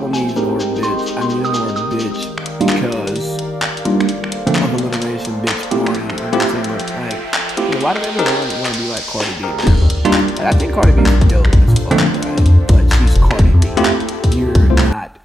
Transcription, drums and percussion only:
0.14 shekere
0.29 shekere
0.36 shekere
0.60 shekere
0.76 shekere
0.83 shekere
0.98 shekere
1.06 shekere
1.22 shekere
1.30 shekere
1.44 shekere
1.54 shekere
1.68 shekere
1.76 shekere
1.91 shekere
1.99 shekere
2.14 shekere
2.23 closed hi-hat
2.38 finger snap
2.46 closed hi-hat
2.61 closed hi-hat
2.69 clap
2.92 closed hi-hat
3.07 closed hi-hat
3.16 closed hi-hat
3.39 closed hi-hat
3.62 clap
3.77 closed hi-hat
3.85 closed hi-hat
4.00 finger snap, closed hi-hat
4.09 closed hi-hat
4.24 finger snap
4.32 closed hi-hat
4.47 closed hi-hat
4.55 clap
4.78 closed hi-hat
4.93 clap, closed hi-hat
5.02 closed hi-hat
5.25 closed hi-hat
5.48 clap
5.63 closed hi-hat
5.71 closed hi-hat
5.86 finger snap, closed hi-hat
5.95 closed hi-hat
6.10 finger snap
6.18 closed hi-hat
6.33 closed hi-hat
6.41 clap
6.64 closed hi-hat
6.79 closed hi-hat
6.88 closed hi-hat
7.11 closed hi-hat
7.34 clap
7.49 closed hi-hat
7.57 closed hi-hat
7.72 finger snap, closed hi-hat
7.81 closed hi-hat
7.96 finger snap
8.04 closed hi-hat
8.19 closed hi-hat
8.27 clap
8.42 closed hi-hat
8.50 closed hi-hat
8.65 clap, closed hi-hat
8.74 closed hi-hat
8.97 closed hi-hat
9.20 snare
9.59 snare
9.67 kick, closed hi-hat, crash
9.90 closed hi-hat
10.05 closed hi-hat
10.13 clap
10.28 closed hi-hat
10.37 closed hi-hat
10.52 kick, closed hi-hat
10.60 closed hi-hat
10.83 kick, closed hi-hat
11.06 clap
11.21 kick, closed hi-hat
11.30 closed hi-hat
11.45 finger snap
11.53 kick, closed hi-hat
11.76 closed hi-hat
11.91 closed hi-hat
11.99 clap
12.14 closed hi-hat
12.23 closed hi-hat
12.38 kick, closed hi-hat
12.46 closed hi-hat
12.69 kick, closed hi-hat
12.92 clap
13.07 closed hi-hat
13.16 closed hi-hat
13.31 finger snap
13.39 kick, closed hi-hat
13.62 closed hi-hat
13.77 closed hi-hat
13.85 clap
14.00 closed hi-hat
14.09 closed hi-hat
14.24 kick, closed hi-hat
14.32 closed hi-hat
14.55 kick, closed hi-hat
14.78 clap

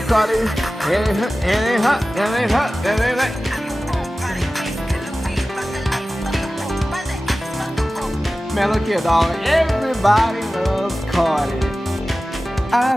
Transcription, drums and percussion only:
0.09 kick, closed hi-hat
0.22 closed hi-hat
0.34 open hi-hat
0.46 closed hi-hat
0.58 kick, snare, clap, closed hi-hat
0.70 closed hi-hat
0.82 open hi-hat
0.94 closed hi-hat
1.06 kick, closed hi-hat
1.18 snare, closed hi-hat
1.30 open hi-hat
1.42 kick, closed hi-hat
1.54 kick, snare, clap, closed hi-hat
1.66 closed hi-hat
1.78 open hi-hat
1.90 closed hi-hat
2.02 kick, closed hi-hat
2.14 closed hi-hat
2.26 open hi-hat
2.38 closed hi-hat
2.50 kick, snare, clap, closed hi-hat
2.62 closed hi-hat
2.74 open hi-hat
2.86 closed hi-hat
2.97 kick, closed hi-hat
3.10 closed hi-hat
3.21 open hi-hat
3.34 closed hi-hat
3.46 kick, snare, clap, closed hi-hat
3.58 closed hi-hat
3.70 open hi-hat
3.82 closed hi-hat
3.93 kick, closed hi-hat
4.06 closed hi-hat
4.18 open hi-hat
4.30 closed hi-hat
4.42 kick, snare, clap, closed hi-hat
4.54 closed hi-hat
4.66 clap, open hi-hat
4.78 closed hi-hat
4.90 kick, closed hi-hat
5.02 snare, closed hi-hat
5.14 open hi-hat
5.26 kick, closed hi-hat
5.37 kick, snare, clap, closed hi-hat
5.50 closed hi-hat
5.62 open hi-hat
5.74 closed hi-hat
5.86 kick, closed hi-hat
5.98 closed hi-hat
6.10 open hi-hat
6.22 closed hi-hat
6.34 kick, snare, clap, closed hi-hat
6.46 closed hi-hat
6.58 snare, open hi-hat
6.70 closed hi-hat
6.81 kick, closed hi-hat
6.94 closed hi-hat
7.05 open hi-hat
7.18 closed hi-hat
7.30 kick, snare, clap, closed hi-hat
7.42 closed hi-hat
7.54 open hi-hat
7.66 closed hi-hat
7.78 kick, closed hi-hat
7.90 closed hi-hat
8.01 open hi-hat
8.14 closed hi-hat
8.25 kick, snare, clap, closed hi-hat
8.38 closed hi-hat
8.50 open hi-hat
8.62 closed hi-hat
8.74 kick, closed hi-hat
8.86 snare, closed hi-hat
8.98 open hi-hat
9.09 kick, closed hi-hat
9.22 kick, snare, clap, closed hi-hat
9.34 closed hi-hat
9.46 open hi-hat
9.58 closed hi-hat
9.69 kick, closed hi-hat
9.82 closed hi-hat
9.94 open hi-hat
10.06 closed hi-hat
10.18 kick, snare, clap, closed hi-hat
10.30 closed hi-hat
10.42 open hi-hat
10.54 closed hi-hat
10.65 kick, closed hi-hat
10.78 closed hi-hat
10.90 open hi-hat
11.02 closed hi-hat
11.14 kick, snare, clap, closed hi-hat
11.26 closed hi-hat
11.38 open hi-hat
11.50 closed hi-hat
11.62 kick, closed hi-hat
11.74 closed hi-hat
11.86 open hi-hat
11.98 closed hi-hat
12.10 kick, snare, clap, closed hi-hat
12.22 closed hi-hat
12.33 clap, open hi-hat
12.46 closed hi-hat
12.57 kick, closed hi-hat
12.69 snare, closed hi-hat
12.82 open hi-hat

